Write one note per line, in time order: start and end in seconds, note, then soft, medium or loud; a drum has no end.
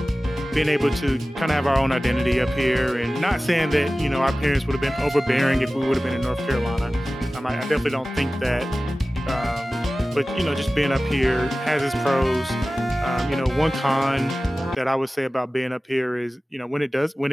0.00 0.26 A#4 medium
0.08 0.43 A#1 loud
0.08 kick medium
0.08 closed hi-hat medium
0.08 claves medium
0.08 shekere medium
0.23 0.32 C3 medium
0.23 0.36 F4 soft
0.23 0.36 G#4 medium
0.23 0.53 A#4 medium
0.23 0.37 C5 soft
0.23 kick medium
0.23 closed hi-hat soft
0.23 shekere soft
0.36 0.54 C#3 medium
0.36 0.55 C#4 medium
0.36 0.55 F4 medium
0.36 0.55 G#4 medium
0.36 0.56 C5 medium
0.36 closed hi-hat soft
0.36 shekere medium
0.52 0.63 A#1 medium
0.52 0.66 G#4 medium
0.52 snare medium
0.52 claves medium
0.52 shekere soft
0.64 muted fingered electric bass stroke soft
0.64 closed hi-hat medium
0.64 shekere medium
0.69 0.94 G#4 loud
0.80 0.90 A#2 medium
0.80 0.95 A#3 medium
0.80 0.95 D#4 medium
0.80 0.91 F4 soft
0.80 0.92 G#4 soft
0.80 0.95 G#4 medium
0.80 0.92 C5 medium
0.80 snare medium
0.80 shekere soft
0.92 1.10 F3 medium
0.92 1.10 C#4 medium
0.92 1.11 F4 medium
0.92 1.11 G#4 medium
0.92 1.11 C5 medium
0.92 kick medium
0.92 closed hi-hat medium
0.92 claves medium
0.92 shekere medium
1.08 1.30 A#2 loud
1.08 kick medium
1.08 snare medium
1.08 closed hi-hat soft
1.08 shekere soft
1.20 1.26 D#4 medium
1.20 1.27 F4 medium
1.20 closed hi-hat medium
1.20 shekere medium
1.35 1.53 G3 medium
1.35 1.72 A#3 loud
1.35 1.72 D#4 medium
1.35 1.47 F4 soft
1.35 1.72 G#4 loud
1.35 1.47 G#4 medium
1.35 1.48 C5 medium
1.35 muted fingered electric bass stroke soft
1.35 claves medium
1.35 shekere soft
1.48 1.72 F2 medium
1.48 1.66 F4 medium
1.48 1.67 G#4 medium
1.48 1.67 C5 medium
1.48 snare medium
1.48 closed hi-hat medium
1.48 shekere medium
1.64 closed hi-hat soft
1.64 shekere soft
1.76 1.88 A#1 medium
1.76 kick medium
1.76 closed hi-hat medium
1.76 claves medium
1.76 shekere medium
1.91 1.99 F3 medium
1.91 2.02 F4 soft
1.91 2.03 G#4 soft
1.91 2.03 C5 medium
1.91 closed hi-hat soft
1.91 shekere soft
2.03 2.27 C#2 loud
2.03 2.14 G#3 medium
2.03 2.22 C#4 medium
2.03 2.22 F4 medium
2.03 2.23 C5 medium
2.03 2.93 C#5 loud
2.03 muted clean electric guitar stroke medium
2.03 closed hi-hat medium
2.03 shekere medium
2.19 2.27 F3 medium
2.19 closed hi-hat soft
2.19 shekere soft
2.31 2.66 A#1 loud
2.31 2.44 A#3 medium
2.31 2.44 D#4 medium
2.31 2.44 G#4 medium
2.31 kick medium
2.31 snare soft
2.31 closed hi-hat medium
2.31 claves medium
2.31 shekere medium
2.47 2.55 C3 medium
2.47 2.58 F4 soft
2.47 2.59 G#4 soft
2.47 2.59 C5 medium
2.47 kick medium
2.47 closed hi-hat soft
2.47 shekere soft
2.58 2.77 C#3 medium
2.58 3.03 A#3 medium
2.58 2.78 C#4 medium
2.58 3.04 D#4 medium
2.58 2.78 F4 medium
2.58 2.78 G#4 medium
2.58 3.04 G#4 medium
2.58 2.78 C5 medium
2.58 snare soft
2.58 closed hi-hat medium
2.58 shekere medium
2.75 2.85 A#1 medium
2.75 snare medium
2.75 claves medium
2.75 shekere soft
2.88 closed hi-hat medium
2.88 shekere medium
2.92 3.05 A#4 medium
3.02 3.13 A#2 medium
3.02 3.14 F4 soft
3.02 3.14 G#4 soft
3.02 3.15 C5 medium
3.02 shekere soft
3.07 3.36 G#4 medium
3.15 3.33 F3 medium
3.15 3.33 C#4 medium
3.15 3.34 F4 medium
3.15 3.34 G#4 medium
3.15 3.34 C5 medium
3.15 open hi-hat medium
3.15 claves medium
3.15 shekere medium
3.31 3.53 A#2 medium
3.31 3.49 D#4 medium
3.31 kick medium
3.31 snare medium
3.31 shekere soft
3.44 3.73 F4 medium
3.44 closed hi-hat medium
3.44 shekere medium
3.58 3.76 G3 medium
3.58 3.70 F4 soft
3.58 3.71 G#4 soft
3.58 3.71 C5 medium
3.58 muted fingered electric bass stroke soft
3.58 closed hi-hat soft
3.58 claves medium
3.58 shekere soft
3.70 3.94 F2 loud
3.70 3.82 A#3 medium
3.70 3.89 C#4 medium
3.70 3.83 D#4 medium
3.70 3.89 F4 medium
3.70 3.83 G#4 medium
3.70 3.90 G#4 medium
3.70 3.90 C5 medium
3.70 snare medium
3.70 closed hi-hat soft
3.70 shekere medium
3.74 4.27 F4 loud
3.86 4.04 G#3 medium
3.86 snare soft
3.86 closed hi-hat soft
3.86 shekere soft
3.99 4.12 A#1 medium
3.99 4.43 A#3 medium
3.99 4.43 D#4 medium
3.99 4.43 G#4 medium
3.99 closed hi-hat medium
3.99 claves medium
3.99 shekere medium
4.14 4.23 F3 medium
4.14 4.26 F4 soft
4.14 4.27 G#4 medium
4.14 4.27 C5 soft
4.14 closed hi-hat soft
4.14 shekere soft
4.27 4.50 C#2 loud
4.27 4.37 G#3 medium
4.27 4.45 C#4 medium
4.27 4.46 F4 medium
4.27 4.46 G#4 medium
4.27 4.46 C5 medium
4.27 closed hi-hat medium
4.27 shekere medium
4.43 4.51 F3 medium
4.43 snare soft
4.43 closed hi-hat soft
4.43 shekere soft
4.55 4.89 A#1 medium
4.55 kick medium
4.55 closed hi-hat medium
4.55 claves medium
4.55 shekere medium
4.70 4.79 C3 medium
4.70 4.83 F4 soft
4.70 4.83 C5 medium
4.70 muted clean electric guitar stroke medium
4.70 kick medium
4.70 closed hi-hat soft
4.70 shekere soft
4.83 5.00 C#3 medium
4.83 5.01 C#4 medium
4.83 5.02 F4 medium
4.83 5.02 G#4 medium
4.83 5.02 C5 medium
4.83 5.39 F5 loud
4.83 snare soft
4.83 closed hi-hat soft
4.83 shekere medium
4.98 5.08 A#1 medium
4.98 snare medium
4.98 claves medium
4.98 shekere soft
5.10 closed hi-hat medium
5.10 shekere medium
5.26 5.36 A#2 medium
5.26 5.41 A#3 medium
5.26 5.41 D#4 medium
5.26 5.39 F4 soft
5.26 5.42 G#4 loud
5.26 5.39 G#4 soft
5.26 5.39 C5 medium
5.26 shekere soft
5.38 5.55 F3 medium
5.38 5.57 C#4 medium
5.38 5.57 F4 medium
5.38 5.58 G#4 medium
5.38 5.58 C5 medium
5.38 5.68 D#5 loud
5.38 open hi-hat medium
5.38 claves medium
5.38 shekere medium
5.54 5.76 A#2 loud
5.54 kick medium
5.54 snare medium
5.54 closed hi-hat soft
5.54 shekere soft
5.66 5.72 D#4 medium
5.66 5.73 G#4 medium
5.66 snare soft
5.66 closed hi-hat medium
5.66 shekere medium
5.70 6.50 C#5 medium
5.82 6.18 A#3 medium
5.82 6.18 D#4 medium
5.82 5.94 F4 soft
5.82 6.19 G#4 medium
5.82 5.95 G#4 soft
5.82 5.95 C5 soft
5.82 muted clean electric guitar stroke medium
5.82 muted fingered electric bass stroke soft
5.82 claves medium
5.82 shekere soft
5.94 6.16 F2 loud
5.94 6.13 C#4 medium
5.94 6.13 F4 medium
5.94 6.14 G#4 medium
5.94 6.14 C5 medium
5.94 snare medium
5.94 closed hi-hat medium
5.94 shekere medium
6.10 6.27 F3 medium
6.10 closed hi-hat soft
6.10 shekere soft
6.22 6.34 A#1 medium
6.22 closed hi-hat medium
6.22 claves medium
6.22 shekere medium
6.37 6.46 F3 medium
6.37 6.50 F4 soft
6.37 6.50 G#4 soft
6.37 6.50 C5 medium
6.37 snare soft
6.37 closed hi-hat soft
6.37 shekere soft
6.50 6.72 C#2 loud
6.50 6.60 G#3 medium
6.50 6.68 C#4 medium
6.50 6.69 F4 medium
6.50 6.69 G#4 medium
6.50 7.06 A#4 loud
6.50 6.69 C5 medium
6.50 closed hi-hat medium
6.50 shekere medium
6.66 6.74 F3 medium
6.66 closed hi-hat soft
6.66 shekere soft
6.77 7.12 A#1 loud
6.77 6.90 A#3 medium
6.77 6.90 D#4 medium
6.77 6.91 G#4 medium
6.77 kick medium
6.77 snare soft
6.77 closed hi-hat medium
6.77 claves medium
6.77 shekere medium
6.93 7.02 C3 medium
6.93 7.06 F4 soft
6.93 7.06 G#4 medium
6.93 7.06 C5 medium
6.93 kick medium
6.93 closed hi-hat soft
6.93 shekere soft
7.05 7.23 C#3 medium
7.05 7.49 A#3 medium
7.05 7.24 C#4 medium
7.05 7.50 D#4 medium
7.05 7.24 F4 medium
7.05 7.50 G#4 medium
7.05 7.25 G#4 medium
7.05 7.25 C5 medium
7.05 snare soft
7.05 closed hi-hat soft
7.05 shekere medium
7.21 7.31 A#1 medium
7.21 snare medium
7.21 claves medium
7.21 shekere soft
7.33 muted fingered electric bass stroke soft
7.33 closed hi-hat medium
7.33 shekere loud
7.49 7.59 A#2 medium
7.49 7.61 F4 soft
7.49 7.62 C5 medium
7.49 shekere soft
7.61 7.79 G#3 medium
7.61 7.80 C#4 medium
7.61 7.80 F4 medium
7.61 7.80 G#4 medium
7.61 7.81 C5 medium
7.61 open hi-hat medium
7.61 claves medium
7.61 shekere medium
7.77 7.99 A#2 loud
7.77 kick medium
7.77 snare medium
7.77 shekere soft
7.89 closed hi-hat medium
7.89 shekere medium
8.05 8.22 G3 medium
8.05 8.16 F4 soft
8.05 8.17 G#4 medium
8.05 8.16 C5 medium
8.05 muted fingered electric bass stroke soft
8.05 closed hi-hat soft
8.05 claves medium
8.05 shekere soft
8.17 8.39 F2 loud
8.17 8.29 A#3 medium
8.17 8.35 C#4 medium
8.17 8.30 D#4 medium
8.17 8.35 F4 medium
8.17 8.36 G#4 medium
8.17 8.30 G#4 loud
8.17 8.36 C5 medium
8.17 snare medium
8.17 closed hi-hat medium
8.17 shekere medium
8.32 8.50 G#3 medium
8.32 closed hi-hat soft
8.32 shekere soft
8.44 8.57 A#1 medium
8.44 8.89 A#3 medium
8.44 8.89 D#4 medium
8.44 8.90 G#4 loud
8.44 closed hi-hat medium
8.44 claves medium
8.44 shekere medium
8.60 8.69 F3 medium
8.60 8.72 F4 medium
8.60 8.72 G#4 medium
8.60 8.73 C5 medium
8.60 snare soft
8.60 closed hi-hat soft
8.60 shekere soft
8.72 8.94 C#2 loud
8.72 8.82 G#3 medium
8.72 8.91 C#4 medium
8.72 8.91 F4 medium
8.72 8.91 G#4 medium
8.72 8.92 C5 medium
8.72 closed hi-hat medium
8.72 shekere medium
8.88 8.96 F3 medium
8.88 closed hi-hat soft
8.88 shekere soft
9.00 9.35 A#1 loud
9.00 kick loud
9.00 closed hi-hat medium
9.00 claves medium
9.00 shekere medium
9.16 9.24 C3 medium
9.16 9.27 F4 soft
9.16 9.28 G#4 medium
9.16 9.28 C5 medium
9.16 kick medium
9.16 closed hi-hat soft
9.16 shekere soft
9.27 9.45 C#3 medium
9.27 9.46 C#4 medium
9.27 9.47 F4 medium
9.27 9.47 G#4 medium
9.27 9.47 C5 medium
9.27 9.84 F5 loud
9.27 snare soft
9.27 closed hi-hat soft
9.27 shekere medium
9.43 9.54 A#1 medium
9.43 snare medium
9.43 claves medium
9.43 shekere soft
9.56 muted fingered electric bass stroke soft
9.56 closed hi-hat medium
9.56 shekere medium
9.71 9.82 A#2 medium
9.71 9.86 A#3 medium
9.71 9.87 D#4 medium
9.71 9.83 F4 soft
9.71 9.84 G#4 medium
9.71 9.87 A#4 medium
9.71 9.84 C5 medium
9.71 snare medium
9.71 shekere soft
9.84 10.01 F3 medium
9.84 10.02 C#4 medium
9.84 10.02 F4 medium
9.84 10.03 G#4 medium
9.84 10.03 C5 medium
9.84 10.12 D#5 loud
9.84 kick medium
9.84 closed hi-hat medium
9.84 claves medium
9.84 shekere medium
9.99 10.22 A#2 loud
9.99 kick medium
9.99 snare medium
9.99 closed hi-hat soft
9.99 shekere soft
10.11 10.18 D#4 medium
10.11 10.18 G#4 medium
10.11 10.95 C#5 loud
10.11 closed hi-hat medium
10.11 shekere medium
10.27 10.44 G3 medium
10.27 10.64 A#3 medium
10.27 10.64 D#4 medium
10.27 10.38 F4 soft
10.27 10.39 G#4 soft
10.27 10.64 G#4 medium
10.27 10.40 C5 medium
10.27 muted fingered electric bass stroke soft
10.27 claves medium
10.27 shekere soft
10.39 10.61 F2 loud
10.39 10.58 C#4 medium
10.39 10.58 F4 medium
10.39 10.58 G#4 medium
10.39 10.58 C5 medium
10.39 snare medium
10.39 closed hi-hat medium
10.39 shekere medium
10.55 10.72 G#3 medium
10.55 closed hi-hat soft
10.55 shekere soft
10.67 10.80 A#1 loud
10.67 kick medium
10.67 closed hi-hat medium
10.67 claves medium
10.67 shekere medium
10.83 10.91 F3 medium
10.83 10.95 F4 soft
10.83 10.96 G#4 medium
10.83 10.96 C5 medium
10.83 closed hi-hat soft
10.83 shekere soft
10.95 11.17 C#2 loud
10.95 11.14 C#4 medium
10.95 11.14 F4 medium
10.95 11.14 G#4 medium
10.95 high tom medium
10.95 shekere medium
10.99 11.24 A#4 loud
11.10 11.19 F3 medium
11.10 snare medium
11.10 shekere soft
11.22 11.45 A#1 medium
11.22 11.50 A#3 medium
11.22 11.82 A#3 loud
11.22 11.39 C#4 medium
11.22 11.50 D#4 medium
11.22 11.39 F4 medium
11.22 11.50 G#4 medium
11.22 11.38 G#4 medium
11.22 11.37 C5 medium
11.22 kick loud
11.22 crash medium
11.22 claves medium
11.22 shekere medium
11.38 11.47 C3 medium
11.38 11.50 F4 soft
11.38 11.50 G#4 medium
11.38 11.50 C5 medium
11.38 shekere soft
11.51 11.68 C#3 medium
11.51 11.69 C#4 medium
11.51 11.69 F4 medium
11.51 11.69 G#4 medium
11.51 11.69 C5 medium
11.51 snare medium
11.51 ride bell medium
11.51 shekere medium
11.66 snare medium
11.66 ride bell medium
11.66 claves medium
11.66 shekere soft
11.79 12.23 F4 loud
11.79 ride bell medium
11.79 shekere loud
11.93 12.04 A#2 medium
11.93 12.20 A#3 medium
11.93 12.20 D#4 medium
11.93 12.07 F4 soft
11.93 12.06 G#4 medium
11.93 12.21 A#4 loud
11.93 12.06 C5 medium
11.93 snare medium
11.93 shekere soft
12.06 12.23 F3 medium
12.06 12.25 C#4 medium
12.06 12.25 G#4 medium
12.06 12.25 C5 medium
12.06 ride bell medium
12.06 claves medium
12.06 shekere medium
12.22 12.44 F2 medium
12.22 12.61 D#4 loud
12.22 kick medium
12.22 snare soft
12.22 shekere soft
12.34 ride bell medium
12.34 shekere loud
12.49 12.60 A#2 loud
12.49 12.66 G3 medium
12.49 12.62 F4 soft
12.49 12.62 G#4 medium
12.49 12.62 C5 medium
12.49 claves medium
12.49 shekere soft
12.61 12.84 A#3 medium
12.61 12.80 C#4 medium
12.61 12.84 D#4 medium
12.61 12.81 F4 medium
12.61 12.84 G#4 medium
12.61 12.81 G#4 medium
12.61 muted clean electric guitar stroke medium
12.61 kick medium
12.61 snare medium
12.61 ride bell medium
12.61 shekere medium
12.66 13.25 F4 loud
12.77 12.87 A#2 loud
12.77 12.95 G#3 medium
12.77 ride bell medium
12.77 shekere soft
12.89 13.02 G#1 loud
12.89 ride bell medium
12.89 claves medium
12.89 shekere loud
13.05 13.13 F3 medium
13.05 13.17 F4 soft
13.05 13.17 G#4 medium
13.05 13.18 C5 medium
13.05 shekere soft
13.17 13.30 A#1 medium
13.17 13.44 A#3 medium
13.17 13.36 C#4 medium
13.17 13.44 D#4 medium
13.17 13.36 F4 medium
13.17 13.44 G#4 medium
13.17 13.36 G#4 medium
13.17 13.36 C5 medium
13.17 ride bell medium
13.17 shekere medium
13.32 13.41 F3 medium
13.32 13.39 C#4 medium
13.32 shekere soft
13.46 13.68 A#1 loud
13.46 13.99 C4 medium
13.46 kick medium
13.46 ride bell medium
13.46 claves medium
13.46 shekere medium
13.60 13.72 F4 soft
13.60 13.72 G#4 medium
13.60 13.72 C5 medium
13.60 shekere soft
13.72 13.90 C#3 medium
13.72 13.91 C#4 medium
13.72 13.91 F4 medium
13.72 13.91 G#4 medium
13.72 13.91 C5 medium
13.72 snare medium
13.72 ride bell soft
13.72 shekere medium
13.87 14.08 A#3 medium
13.87 14.09 D#4 medium
13.87 14.09 G#4 medium
13.87 snare medium
13.87 claves medium
13.87 shekere soft
14.02 14.75 A#3 medium
14.02 snare soft
14.02 ride bell medium
14.02 shekere loud
14.17 14.26 A#2 medium
14.17 14.28 F4 soft
14.17 14.28 G#4 medium
14.17 snare medium
14.17 shekere soft
14.29 14.46 F3 medium
14.29 14.47 C#4 medium
14.29 14.47 F4 medium
14.29 14.47 G#4 medium
14.29 14.47 C5 medium
14.29 snare soft
14.29 ride bell medium
14.29 claves medium
14.29 shekere medium
14.43 14.66 F2 loud
14.43 14.70 A#3 medium
14.43 14.70 D#4 medium
14.43 14.71 G#4 medium
14.43 kick medium
14.43 ride bell medium
14.43 shekere soft
14.56 14.75 F3 medium
14.56 ride bell medium
14.56 shekere medium